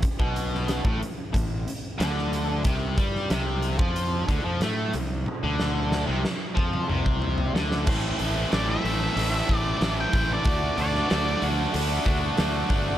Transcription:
0.02 kick, closed hi-hat
0.19 B1 B2, kick
0.36 closed hi-hat
0.55 snare
0.68 snare, closed hi-hat
0.84 A1 A2, kick
1.02 closed hi-hat
1.33 A1 A2, kick, closed hi-hat
1.68 closed hi-hat
1.98 D2 D3, snare, closed hi-hat
2.18 snare
2.33 closed hi-hat
2.64 C2 C3, kick, closed hi-hat
2.97 G2 G3, kick, closed hi-hat
3.15 snare
3.30 C2 C3, snare, closed hi-hat
3.62 closed hi-hat
3.79 F2 F3, kick
3.96 closed hi-hat
4.28 D2 D3, kick, closed hi-hat
4.44 F2 F3
4.61 A2 A3, snare, closed hi-hat
4.93 C2 C3, closed hi-hat
5.26 high tom
5.43 D2 D3
5.60 snare
5.92 snare
6.07 C2 C3
6.25 snare
6.55 F2 F3, kick
6.73 mid tom
6.89 C2 C3, mid tom
7.06 kick
7.22 floor tom
7.38 floor tom
7.55 D2 D3, snare
7.72 snare
7.87 A1 A2 E3 A3 C4 E4, kick, crash
8.18 A1 A2 E3 A3 C4 E4, open hi-hat
8.51 A1 A2 E3 A3 C4 E4 D5, snare, open hi-hat
8.70 E5
8.83 A1 A2 E3 A3 C4 E4, open hi-hat
9.16 A1 A2 E3 A3 C4 E4, open hi-hat
9.48 A1 A2 E3 A3 C4 E4, kick, open hi-hat
9.57 D5
9.80 A1 A2 E3 A3 C4 E4, snare, open hi-hat
10.00 G5
10.13 A1 A2 E3 A3 C4 E4, kick, open hi-hat
10.33 D5
10.44 D2 D3 A3 D4 F#4, kick, open hi-hat
10.76 D2 D3 A3 D4 F#4, open hi-hat
10.80 F#4 D5
10.95 snare
11.09 D2 D3 A3 D4 F#4, snare, open hi-hat
11.41 D2 D3 A3 D4 F#4, open hi-hat
11.74 D2 D3 A3 D4 F#4, open hi-hat
12.06 D2 D3 A3 D4 F#4, kick, open hi-hat
12.38 D2 D3 A3 D4 F#4, snare, open hi-hat
12.67 G1 D3 A3 F#4, kick, open hi-hat
12.71 D4 F#4

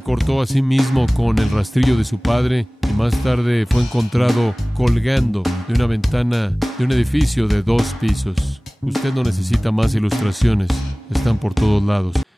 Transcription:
0.08 B1
0.20 D#2, kick, closed hi-hat
0.49 C#3, closed hi-hat
0.79 snare, clap, closed hi-hat
0.96 D#2
1.08 A#1, kick, closed hi-hat
1.25 B1
1.37 C#2, kick, snare, crash
1.83 C#2, kick, snare
2.25 C#2, kick, snare
2.83 C#2, kick, snare
3.12 C#2, kick, snare, crash
3.71 G#1, kick, crash
4.00 muted fingered electric bass stroke, closed hi-hat
4.17 G#2
4.29 snare, clap, closed hi-hat
4.58 G#1, closed hi-hat
4.87 A#1, kick, closed hi-hat
5.17 G#2, kick, closed hi-hat
5.45 F#2, snare, clap, closed hi-hat
5.75 F#1, kick, closed hi-hat
6.04 G#1, kick, closed hi-hat
6.33 closed hi-hat
6.50 G#1
6.62 snare, clap, closed hi-hat
6.91 C2, closed hi-hat
7.21 A#1, kick, closed hi-hat
7.50 kick, closed hi-hat
7.67 G#1
7.79 F#1, snare, clap, closed hi-hat
8.08 C2, kick, closed hi-hat
8.38 C#2, kick, closed hi-hat
8.66 muted fingered electric bass stroke, closed hi-hat
8.83 C#3
8.95 snare, clap, closed hi-hat
9.24 F#2, closed hi-hat
9.54 G#2, kick, closed hi-hat
9.83 C#3, kick, closed hi-hat
10.12 B2, snare, clap, closed hi-hat
10.40 B1, kick, closed hi-hat
10.70 C#2, kick, snare, crash
11.15 C#2, kick, snare
11.57 C#2, kick, snare
12.15 C#2, kick, snare

